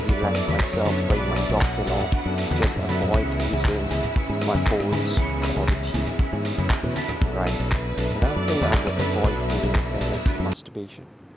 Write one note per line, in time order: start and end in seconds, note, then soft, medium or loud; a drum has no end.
0.00 7.20 E4 medium
0.00 7.20 E5 medium
0.09 0.28 D4 medium
0.09 0.29 F#4 medium
0.09 0.29 A4 medium
0.09 0.29 B4 loud
0.09 0.57 D5 loud
0.09 muted fingered electric bass stroke soft
0.09 kick loud
0.09 closed hi-hat medium
0.09 shaker soft
0.22 0.40 F#2 medium
0.22 0.57 F#3 medium
0.22 0.57 B3 medium
0.22 0.57 D4 medium
0.22 0.57 A4 loud
0.35 cross-stick medium
0.35 open hi-hat loud
0.35 ride medium
0.35 shaker medium
0.48 0.57 E2 medium
0.48 0.67 D4 medium
0.48 0.67 F#4 medium
0.48 0.67 A4 medium
0.48 0.67 B4 loud
0.48 closed hi-hat medium
0.48 high conga medium
0.48 shaker soft
0.59 0.72 F#3 medium
0.59 0.72 D4 medium
0.59 1.11 C#5 loud
0.59 kick loud
0.59 clap loud
0.59 closed hi-hat medium
0.59 shaker soft
0.73 1.05 F#2 medium
0.73 cross-stick medium
0.85 1.08 F#3 medium
0.85 1.08 B3 medium
0.85 1.08 D4 medium
0.85 0.99 D4 medium
0.85 0.99 F#4 medium
0.85 0.99 A4 medium
0.85 1.08 A4 loud
0.85 0.99 B4 loud
0.85 open hi-hat loud
0.85 ride medium
0.85 high conga medium
0.85 shaker medium
0.99 closed hi-hat medium
0.99 shaker soft
1.10 1.43 B1 loud
1.10 1.46 F#3 medium
1.10 1.46 B3 medium
1.10 1.43 D4 loud
1.10 1.47 D4 medium
1.10 1.43 F#4 loud
1.10 1.43 A4 loud
1.10 1.43 B4 loud
1.10 1.62 D5 loud
1.10 kick loud
1.10 closed hi-hat medium
1.10 shaker soft
1.36 cross-stick medium
1.36 open hi-hat loud
1.36 ride medium
1.36 shaker medium
1.49 1.81 B1 loud
1.49 1.84 F#3 medium
1.49 1.84 B3 medium
1.49 1.84 D4 medium
1.49 1.85 A4 medium
1.49 closed hi-hat medium
1.49 shaker soft
1.61 2.89 F#5 loud
1.61 kick loud
1.61 clap loud
1.61 closed hi-hat medium
1.61 shaker soft
1.75 muted clean electric guitar stroke soft
1.87 1.97 B1 medium
1.87 1.99 F#3 medium
1.87 1.99 B3 medium
1.87 1.99 D4 medium
1.87 1.99 A4 loud
1.87 open hi-hat loud
1.87 ride medium
1.87 shaker medium
2.00 closed hi-hat medium
2.00 low conga medium
2.00 shaker soft
2.12 2.32 D4 medium
2.12 2.32 F#4 medium
2.12 2.32 A4 medium
2.12 2.32 B4 loud
2.12 kick loud
2.12 closed hi-hat medium
2.12 shaker soft
2.25 2.44 F#2 loud
2.25 2.60 F#3 medium
2.25 2.61 B3 medium
2.25 2.61 D4 medium
2.25 2.61 A4 loud
2.38 open hi-hat loud
2.38 ride medium
2.38 shaker medium
2.51 2.60 E2 medium
2.51 2.70 D4 medium
2.51 2.70 F#4 medium
2.51 2.70 A4 medium
2.51 2.70 B4 loud
2.51 closed hi-hat medium
2.51 high conga medium
2.51 shaker soft
2.63 2.75 F#3 medium
2.63 2.75 B3 medium
2.63 2.75 D4 medium
2.63 2.75 A4 medium
2.63 kick loud
2.63 clap loud
2.63 closed hi-hat medium
2.63 shaker soft
2.76 3.08 F#2 medium
2.76 low conga medium
2.88 3.11 F#3 medium
2.88 3.11 B3 medium
2.88 3.11 D4 medium
2.88 3.02 D4 medium
2.88 3.02 F#4 medium
2.88 3.02 A4 medium
2.88 3.12 A4 loud
2.88 3.02 B4 loud
2.88 open hi-hat loud
2.88 ride medium
2.88 high conga medium
2.88 shaker medium
3.02 closed hi-hat medium
3.02 low conga medium
3.02 shaker soft
3.13 3.47 C#2 loud
3.13 3.49 E3 medium
3.13 3.50 B3 medium
3.13 3.46 C#4 loud
3.13 3.46 E4 medium
3.13 3.46 G#4 loud
3.13 3.46 B4 loud
3.13 kick loud
3.13 closed hi-hat medium
3.13 shaker soft
3.40 cross-stick medium
3.40 open hi-hat loud
3.40 ride medium
3.40 shaker medium
3.52 3.85 C#2 loud
3.52 3.87 E3 medium
3.52 3.87 B3 medium
3.52 3.88 C#4 medium
3.52 3.88 G#4 medium
3.52 closed hi-hat medium
3.52 shaker soft
3.65 kick loud
3.65 clap loud
3.65 closed hi-hat medium
3.65 shaker soft
3.78 muted clean electric guitar stroke soft
3.90 4.00 C#2 medium
3.90 4.02 E3 medium
3.90 4.02 B3 medium
3.90 4.02 C#4 medium
3.90 4.02 G#4 loud
3.90 open hi-hat loud
3.90 ride medium
3.90 shaker medium
4.04 closed hi-hat medium
4.04 low conga medium
4.04 shaker soft
4.15 4.35 C#4 medium
4.15 4.35 E4 medium
4.15 4.35 G#4 medium
4.15 4.35 B4 loud
4.15 muted fingered electric bass stroke soft
4.15 kick loud
4.15 closed hi-hat medium
4.15 shaker soft
4.29 4.47 G#2 loud
4.29 4.64 E3 medium
4.29 4.64 B3 medium
4.29 4.64 C#4 medium
4.29 4.64 G#4 loud
4.42 cross-stick medium
4.42 open hi-hat loud
4.42 ride medium
4.42 shaker medium
4.54 4.63 F#2 loud
4.54 4.73 C#4 medium
4.54 4.73 E4 medium
4.54 4.73 G#4 medium
4.54 4.73 B4 loud
4.54 closed hi-hat medium
4.54 high conga medium
4.54 shaker soft
4.66 4.78 E3 medium
4.66 4.78 B3 medium
4.66 4.79 C#4 medium
4.66 4.79 G#4 medium
4.66 kick loud
4.66 clap loud
4.66 closed hi-hat medium
4.66 shaker soft
4.80 5.12 G#2 medium
4.80 cross-stick medium
4.91 5.14 E3 medium
4.91 5.15 B3 medium
4.91 5.15 C#4 medium
4.91 5.05 C#4 medium
4.91 5.05 E4 medium
4.91 5.06 G#4 medium
4.91 5.15 G#4 loud
4.91 5.06 B4 loud
4.91 open hi-hat loud
4.91 ride medium
4.91 high conga medium
4.91 shaker medium
5.06 closed hi-hat medium
5.06 shaker soft
5.17 5.50 C#2 loud
5.17 5.53 E3 loud
5.17 5.53 B3 medium
5.17 5.50 C#4 loud
5.17 5.53 C#4 medium
5.17 5.50 E4 loud
5.17 5.50 G#4 loud
5.17 5.53 G#4 loud
5.17 5.50 B4 loud
5.17 kick loud
5.17 closed hi-hat medium
5.17 shaker soft
5.43 cross-stick medium
5.43 clap soft
5.43 open hi-hat loud
5.43 ride medium
5.43 shaker medium
5.56 5.88 C#2 loud
5.56 5.91 E3 medium
5.56 5.91 B3 medium
5.56 5.91 C#4 medium
5.56 5.91 G#4 medium
5.56 closed hi-hat medium
5.56 shaker soft
5.69 kick loud
5.69 clap loud
5.69 closed hi-hat soft
5.69 shaker soft
5.82 muted clean electric guitar stroke soft
5.93 6.04 C#2 medium
5.93 6.05 E3 medium
5.93 6.06 B3 medium
5.93 6.06 C#4 medium
5.93 6.06 G#4 loud
5.93 open hi-hat loud
5.93 ride medium
5.93 shaker medium
6.07 closed hi-hat medium
6.07 low conga medium
6.07 shaker soft
6.19 6.39 C#4 medium
6.19 6.39 E4 medium
6.19 6.39 G#4 medium
6.19 6.39 B4 medium
6.19 kick loud
6.19 closed hi-hat medium
6.19 shaker soft
6.32 6.50 G#2 medium
6.32 6.67 E3 medium
6.32 6.67 B3 medium
6.32 6.67 C#4 medium
6.32 6.68 G#4 loud
6.45 open hi-hat loud
6.45 ride medium
6.45 shaker medium
6.57 6.67 F#2 medium
6.57 6.77 C#4 medium
6.57 6.77 E4 medium
6.57 6.77 G#4 medium
6.57 6.77 B4 loud
6.57 closed hi-hat medium
6.57 high conga medium
6.57 shaker soft
6.70 kick loud
6.70 clap loud
6.70 closed hi-hat medium
6.70 shaker soft
6.83 6.92 B2 loud
6.83 6.94 E3 medium
6.83 6.94 B3 medium
6.83 6.94 C#4 medium
6.83 6.94 B4 loud
6.83 low conga medium
6.95 7.67 D4 loud
6.95 7.67 F#4 medium
6.95 7.67 A4 medium
6.95 7.67 B4 loud
6.95 open hi-hat loud
6.95 ride medium
6.95 high conga medium
6.95 shaker medium
7.09 cross-stick medium
7.09 closed hi-hat medium
7.09 low conga medium
7.09 shaker soft
7.21 7.54 B1 medium
7.21 7.56 F#3 medium
7.21 7.57 B3 medium
7.21 7.57 D4 medium
7.21 10.53 E4 medium
7.21 7.57 A4 loud
7.21 10.53 E5 medium
7.21 kick loud
7.21 closed hi-hat medium
7.21 shaker soft
7.46 7.70 A4 medium
7.46 cross-stick medium
7.46 open hi-hat loud
7.46 ride medium
7.46 shaker medium
7.59 7.92 B1 loud
7.59 7.94 F#3 medium
7.59 7.94 B3 medium
7.59 7.94 D4 medium
7.59 7.95 A4 medium
7.59 closed hi-hat medium
7.59 shaker soft
7.72 8.23 B4 loud
7.72 kick loud
7.72 clap loud
7.72 closed hi-hat medium
7.72 shaker soft
7.85 muted clean electric guitar stroke soft
7.97 8.07 B1 medium
7.97 8.09 F#3 medium
7.97 8.09 B3 medium
7.97 8.09 D4 medium
7.97 8.09 A4 loud
7.97 open hi-hat loud
7.97 ride medium
7.97 shaker medium
8.11 closed hi-hat medium
8.11 low conga medium
8.11 shaker soft
8.22 8.42 D4 medium
8.22 8.42 F#4 medium
8.22 8.42 A4 medium
8.22 8.42 B4 loud
8.22 8.95 D5 loud
8.22 muted fingered electric bass stroke soft
8.22 kick loud
8.22 closed hi-hat medium
8.22 shaker soft
8.35 8.54 F#2 medium
8.35 8.70 F#3 medium
8.35 8.71 B3 medium
8.35 8.71 D4 medium
8.35 8.71 A4 loud
8.48 cross-stick medium
8.48 open hi-hat loud
8.48 ride medium
8.48 shaker medium
8.61 8.70 E2 medium
8.61 8.80 D4 medium
8.61 8.80 F#4 medium
8.61 8.80 A4 medium
8.61 8.80 B4 loud
8.61 closed hi-hat medium
8.61 high conga medium
8.61 shaker soft
8.73 8.85 F#3 medium
8.73 8.85 B3 medium
8.73 8.85 D4 medium
8.73 8.86 A4 medium
8.73 kick loud
8.73 clap loud
8.73 closed hi-hat medium
8.73 shaker soft
8.87 9.19 F#2 medium
8.87 cross-stick medium
8.98 9.21 F#3 medium
8.98 9.21 B3 medium
8.98 9.21 D4 medium
8.98 9.12 D4 medium
8.98 9.12 F#4 medium
8.98 9.12 A4 medium
8.98 9.22 A4 loud
8.98 9.50 B4 loud
8.98 9.13 B4 loud
8.98 open hi-hat loud
8.98 ride medium
8.98 high conga medium
8.98 shaker medium
9.12 closed hi-hat medium
9.12 shaker soft
9.23 9.57 B1 loud
9.23 9.59 F#3 medium
9.23 9.60 B3 medium
9.23 9.56 D4 loud
9.23 9.60 D4 medium
9.23 9.56 F#4 medium
9.23 9.60 A4 loud
9.23 9.57 A4 loud
9.23 9.57 B4 loud
9.23 kick loud
9.23 closed hi-hat medium
9.23 shaker soft
9.50 cross-stick medium
9.50 open hi-hat loud
9.50 ride medium
9.50 shaker medium
9.62 9.95 B1 loud
9.62 9.98 F#3 medium
9.62 9.98 B3 medium
9.62 9.98 D4 medium
9.62 9.98 A4 medium
9.62 closed hi-hat medium
9.62 shaker soft
9.75 kick loud
9.75 clap loud
9.75 closed hi-hat medium
9.75 shaker soft
9.89 muted clean electric guitar stroke soft
10.00 10.10 B1 medium
10.00 10.12 F#3 medium
10.00 10.12 B3 medium
10.00 10.12 D4 medium
10.00 10.13 A4 loud
10.00 open hi-hat loud
10.00 ride medium
10.00 shaker medium
10.14 closed hi-hat medium
10.14 low conga medium
10.14 shaker soft
10.26 10.46 D4 medium
10.26 10.46 F#4 medium
10.26 10.46 A4 medium
10.26 10.46 B4 loud
10.26 kick loud
10.26 closed hi-hat medium
10.26 shaker soft
10.39 10.53 F#2 medium
10.39 10.53 F#3 medium
10.39 10.53 B3 medium
10.39 10.53 D4 medium
10.39 10.53 A4 loud